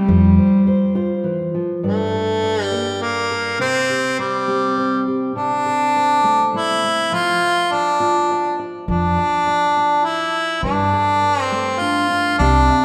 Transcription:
0.00 1.21 G3 medium
0.08 0.36 F2 medium
0.08 1.53 F3 medium
0.08 0.37 C5 medium
0.39 0.66 C5 soft
0.67 0.94 C5 medium
0.95 1.80 F4 medium
0.95 1.80 C5 medium
1.24 1.54 E3 soft
1.54 1.84 F3 medium
1.83 3.60 G2 soft
1.83 2.63 A3 medium
1.83 2.42 D5 soft
2.14 2.71 A4 soft
2.43 3.01 D5 soft
2.63 3.03 G3 medium
2.72 3.56 A#3 soft
2.72 3.30 A4 soft
3.02 3.60 A#3 medium
3.02 3.57 D5 soft
3.31 3.57 A4 soft
3.59 5.34 C3 soft
3.59 4.15 C4 medium
3.59 4.19 C5 soft
3.89 4.47 G4 soft
4.19 5.03 G3 medium
4.19 4.77 C5 soft
4.48 6.24 C4 soft
4.48 5.07 G4 soft
4.78 5.36 C5 soft
5.08 5.33 G4 soft
5.36 7.12 C3 medium
5.36 6.50 D4 medium
5.36 5.96 C5 soft
5.66 6.24 A4 soft
5.96 7.72 C5 soft
6.24 6.54 A3 soft
6.24 9.75 A4 soft
6.54 6.84 A3 soft
6.54 7.15 E4 medium
6.84 7.12 A3 soft
7.12 8.87 F3 medium
7.12 7.73 F4 medium
7.72 8.59 D4 medium
7.72 8.00 D5 soft
8.00 8.85 F4 soft
8.00 8.31 D5 medium
8.31 8.59 D5 soft
8.59 8.89 D5 soft
8.88 9.16 F2 medium
8.88 10.64 F3 medium
8.88 10.06 D4 medium
8.88 9.18 D5 soft
9.18 9.47 D5 soft
9.47 9.76 D5 soft
9.77 10.64 D5 soft
10.05 10.62 E4 medium
10.63 10.91 G2 medium
10.63 12.39 G2 soft
10.63 11.41 D4 medium
10.63 11.21 D5 soft
10.93 11.51 A4 soft
11.22 12.36 D5 soft
11.41 11.80 C4 medium
11.52 12.36 A3 soft
11.52 12.37 A4 soft
11.79 12.09 D4 soft
11.79 12.38 F4 medium
12.10 12.36 D4 soft
12.39 12.68 C2 medium
12.39 12.84 C3 medium
12.39 12.84 C4 soft
12.39 12.84 D4 medium
12.39 12.84 G4 soft
12.39 12.68 E5 soft
12.69 12.84 E5 soft

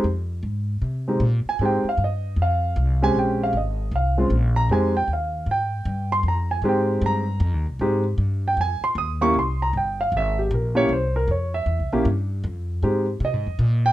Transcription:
0.04 0.42 F2 medium
0.43 0.81 G#2 medium
0.82 1.19 C3 medium
1.08 1.20 G#3 medium
1.08 1.20 C4 medium
1.08 1.21 D#4 medium
1.08 1.20 G4 medium
1.20 1.44 A#2 loud
1.45 1.61 G#5 loud
1.45 muted upright bass stroke soft
1.59 1.83 G#2 medium
1.59 1.83 G#3 medium
1.59 1.83 C4 medium
1.59 1.83 D#4 medium
1.59 1.83 G4 medium
1.65 1.87 G5 medium
1.84 muted upright bass stroke soft
1.89 2.01 F5 medium
1.97 2.36 G2 medium
2.04 2.38 D#5 medium
2.36 2.75 F2 medium
2.42 2.99 F5 medium
2.76 3.14 C2 loud
3.02 3.52 G#3 medium
3.02 3.52 C4 medium
3.02 3.52 C#4 medium
3.02 3.52 G4 medium
3.02 3.16 G#5 loud
3.14 3.52 A#1 medium
3.19 3.41 G5 medium
3.43 3.55 F5 medium
3.53 3.91 G#1 medium
3.57 3.92 D#5 medium
3.91 4.29 C2 medium
3.96 4.54 F5 medium
4.17 4.30 G#3 medium
4.17 4.30 C4 medium
4.17 4.30 C#4 medium
4.17 4.31 F4 medium
4.30 4.68 A#1 loud
4.56 4.70 A#5 loud
4.69 5.07 F2 medium
4.69 4.93 G#3 medium
4.69 4.93 C4 medium
4.69 4.93 D#4 medium
4.69 4.93 G4 medium
4.69 4.95 G#5 loud
4.97 5.09 G5 medium
5.08 5.46 D#2 medium
5.13 5.47 F5 medium
5.46 5.85 G#2 medium
5.51 6.09 G5 medium
5.85 6.22 G2 loud
6.12 6.25 C6 loud
6.23 6.61 F2 medium
6.28 6.51 A#5 medium
6.51 6.64 G#5 medium
6.62 7.00 G#2 medium
6.62 7.22 G#3 medium
6.62 7.23 C4 medium
6.62 7.23 D#4 medium
6.62 7.23 G4 medium
6.69 7.02 G5 medium
7.02 7.39 G2 loud
7.06 7.64 A#5 loud
7.40 7.54 F2 loud
7.54 7.65 D#2 medium
7.66 7.79 C2 medium
7.79 8.17 G#2 medium
7.79 8.03 G#3 medium
7.79 8.03 C4 medium
7.79 8.03 D#4 medium
7.79 8.03 G4 medium
8.18 8.56 G2 loud
8.48 8.59 G5 medium
8.57 8.80 F2 loud
8.57 8.83 G#5 loud
8.81 8.97 C6 loud
8.81 muted upright bass stroke soft
8.95 9.33 D#2 loud
8.95 9.21 D#6 medium
9.21 9.34 A#3 medium
9.21 9.34 C#4 medium
9.21 9.34 E4 medium
9.21 9.34 G4 medium
9.21 9.35 C#6 loud
9.34 9.72 C2 medium
9.39 9.61 C6 medium
9.62 9.74 A#5 medium
9.73 10.11 G1 medium
9.77 9.99 G5 medium
10.01 10.13 F5 medium
10.12 10.49 G#1 loud
10.17 10.38 E5 medium
10.39 10.51 G4 medium
10.51 10.88 A#1 loud
10.51 10.76 A#4 medium
10.75 10.88 A#3 medium
10.75 10.88 C#4 medium
10.75 10.88 E4 medium
10.75 10.88 G4 medium
10.75 10.90 C#5 loud
10.89 11.27 C2 medium
10.89 11.15 C5 medium
11.16 11.29 A#4 medium
11.28 11.65 F2 medium
11.28 11.53 C#5 medium
11.54 12.02 E5 medium
11.66 11.81 E2 medium
11.79 11.92 C2 medium
11.92 12.04 A#1 medium
11.92 12.04 A#3 medium
11.92 12.05 C#4 medium
11.92 12.05 E4 medium
11.92 12.05 G4 medium
12.05 12.43 G2 loud
12.44 12.81 F2 loud
12.83 13.20 G#2 medium
12.83 13.05 G#3 medium
12.83 13.05 C4 medium
12.83 13.05 D#4 medium
12.83 13.05 G4 medium
13.20 13.33 C3 medium
13.25 13.82 D#5 medium
13.33 13.46 G#2 medium
13.46 13.58 F2 medium
13.59 13.92 A#2 loud
13.86 13.92 G5 loud

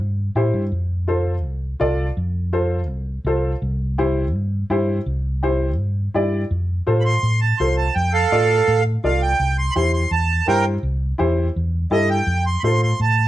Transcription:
0.00 0.29 G2 medium
0.35 0.52 A2 medium
0.35 0.61 E4 medium
0.35 0.61 G4 medium
0.35 0.62 C5 medium
0.54 0.70 G2 medium
0.72 1.44 F2 medium
1.08 1.33 F4 medium
1.08 1.34 A4 medium
1.08 1.34 C5 medium
1.44 1.73 C2 medium
1.80 2.10 C2 medium
1.80 2.06 F4 medium
1.80 2.06 A4 medium
1.80 2.06 D5 medium
2.17 2.88 F2 medium
2.53 2.78 F4 medium
2.53 2.79 A4 medium
2.53 2.79 C5 medium
2.88 3.18 C2 medium
3.25 3.54 C2 medium
3.25 3.51 F4 medium
3.25 3.52 A4 medium
3.25 3.52 C5 medium
3.62 4.34 C2 medium
3.98 4.24 E4 medium
3.98 4.23 G4 medium
3.98 4.24 C5 medium
4.34 4.63 G2 medium
4.70 4.99 G2 medium
4.70 4.96 E4 medium
4.70 4.96 G4 medium
4.70 4.96 C5 medium
5.06 5.78 C2 medium
5.43 5.68 E4 medium
5.43 5.68 G4 medium
5.43 5.68 C5 medium
5.78 6.07 G2 medium
6.14 6.44 G2 medium
6.14 6.40 E4 medium
6.14 6.40 G4 medium
6.14 6.41 D5 medium
6.51 6.80 F2 medium
6.87 7.16 A2 medium
6.87 7.12 F4 medium
6.87 7.12 A4 medium
6.87 7.12 C5 medium
7.00 7.03 B5 medium
7.05 7.40 C6 medium
7.23 7.52 A2 medium
7.41 7.59 A5 medium
7.58 7.89 C2 medium
7.58 7.85 F4 medium
7.58 7.85 A4 medium
7.58 7.85 C5 medium
7.58 7.76 C6 medium
7.77 7.95 A5 medium
7.95 8.25 F2 medium
7.95 8.13 G5 medium
8.13 8.81 A4 medium
8.13 8.84 F5 medium
8.32 8.61 A2 medium
8.32 8.57 F4 medium
8.32 8.57 A4 medium
8.32 8.57 D5 medium
8.68 8.97 A2 medium
9.04 9.33 C2 medium
9.04 9.29 F4 medium
9.04 9.29 A4 medium
9.04 9.29 D5 medium
9.04 9.22 F5 medium
9.22 9.57 G5 medium
9.40 9.69 C2 medium
9.58 9.74 C6 medium
9.71 9.74 B5 medium
9.71 9.92 C6 loud
9.76 10.05 E2 medium
9.76 10.01 E4 medium
9.76 10.01 G4 medium
9.76 10.01 C5 medium
9.93 10.11 C6 medium
10.11 10.40 E2 medium
10.11 10.47 A5 medium
10.47 10.77 G2 medium
10.47 10.73 E4 medium
10.47 10.73 G4 medium
10.47 10.65 A#4 medium
10.47 10.73 C5 medium
10.47 10.66 G5 loud
10.83 11.12 C2 loud
11.18 11.49 E2 medium
11.18 11.44 E4 medium
11.18 11.45 G4 medium
11.18 11.45 C5 medium
11.56 11.85 E2 medium
11.91 12.20 G2 medium
11.91 12.17 E4 medium
11.91 12.17 G4 medium
11.91 12.17 A4 medium
11.91 12.09 D#5 medium
12.10 12.45 G5 medium
12.27 12.56 F2 medium
12.46 12.62 C6 medium
12.60 12.92 A2 medium
12.60 12.62 B5 medium
12.60 12.81 C6 medium
12.64 12.89 F4 medium
12.64 12.89 A4 medium
12.64 12.89 C5 medium
12.83 13.00 C6 medium
13.00 13.27 A2 medium
13.00 13.27 A5 medium

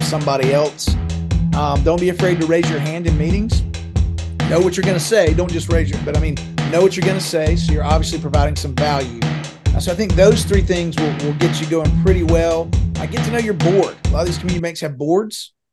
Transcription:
0.00 0.27 E2 medium
0.21 snare soft
0.21 closed hi-hat medium
0.43 snare loud
0.43 closed hi-hat medium
0.65 closed hi-hat medium
0.87 1.23 E2 loud
0.87 kick medium
0.87 snare soft
0.87 closed hi-hat medium
1.10 closed hi-hat medium
1.31 1.50 E3 medium
1.31 kick loud
1.31 closed hi-hat medium
1.52 1.71 E2 medium
1.52 closed hi-hat medium
1.75 2.48 E2 medium
1.75 kick loud
1.75 closed hi-hat medium
1.98 closed hi-hat medium
2.19 snare loud
2.19 closed hi-hat medium
2.41 closed hi-hat medium
2.63 snare loud
2.63 closed hi-hat medium
2.86 closed hi-hat medium
3.08 3.26 E3 loud
3.08 kick loud
3.08 snare soft
3.08 closed hi-hat medium
3.30 3.48 E2 loud
3.30 kick medium
3.30 closed hi-hat medium
3.52 3.88 E2 medium
3.52 kick loud
3.52 closed hi-hat medium
3.74 closed hi-hat medium
3.96 4.68 E2 medium
3.96 kick loud
3.96 closed hi-hat medium
4.18 closed hi-hat medium
4.40 snare loud
4.40 closed hi-hat medium
4.61 closed hi-hat medium
4.83 snare loud
4.83 closed hi-hat medium
5.05 closed hi-hat medium
5.27 5.45 E2 medium
5.27 kick medium
5.27 snare soft
5.27 closed hi-hat medium
5.49 5.70 G2 medium
5.49 closed hi-hat medium
5.71 5.91 F#2 medium
5.71 kick loud
5.71 closed hi-hat medium
5.93 6.13 E2 medium
5.93 snare soft
5.93 closed hi-hat medium
6.14 6.87 E2 medium
6.14 kick loud
6.14 closed hi-hat medium
6.37 closed hi-hat medium
6.58 snare medium
6.58 closed hi-hat medium
6.81 closed hi-hat medium
7.02 snare loud
7.02 closed hi-hat medium
7.25 closed hi-hat medium
7.46 7.65 E3 medium
7.46 kick loud
7.46 closed hi-hat medium
7.68 7.87 E2 medium
7.68 kick medium
7.68 closed hi-hat medium
7.91 8.27 E2 medium
7.91 kick loud
7.91 closed hi-hat medium
8.12 closed hi-hat medium
8.34 9.07 E2 medium
8.34 kick loud
8.34 closed hi-hat medium
8.56 closed hi-hat medium
8.78 snare loud
8.78 closed hi-hat medium
9.00 closed hi-hat medium
9.22 snare loud
9.22 closed hi-hat medium
9.44 closed hi-hat medium
9.66 10.03 E2 loud
9.66 kick loud
9.66 closed hi-hat medium
9.88 closed hi-hat medium
10.10 10.28 E3 medium
10.10 kick loud
10.10 snare soft
10.10 closed hi-hat medium
10.31 10.50 E2 medium
10.31 snare soft
10.31 closed hi-hat medium
10.53 11.26 E2 medium
10.53 kick loud
10.53 closed hi-hat medium
10.76 closed hi-hat medium
10.98 snare loud
10.98 closed hi-hat medium
11.20 snare soft
11.20 closed hi-hat medium
11.41 snare loud
11.41 closed hi-hat medium
11.63 closed hi-hat medium
11.85 12.04 E3 loud
11.85 kick loud
11.85 closed hi-hat medium
12.07 12.26 E2 loud
12.07 kick medium
12.07 snare soft
12.07 closed hi-hat medium
12.29 12.65 E2 loud
12.29 kick loud
12.29 snare soft
12.29 closed hi-hat medium
12.51 closed hi-hat medium
12.73 13.45 E2 medium
12.73 kick loud
12.73 closed hi-hat medium
12.95 snare soft
12.95 closed hi-hat medium
13.17 snare loud
13.17 closed hi-hat medium
13.39 closed hi-hat medium
13.60 snare loud
13.60 closed hi-hat medium
13.83 closed hi-hat medium
14.05 14.41 E2 medium
14.05 kick loud
14.05 closed hi-hat medium
14.27 snare soft
14.27 closed hi-hat medium
14.48 14.60 E3 medium
14.48 closed hi-hat medium

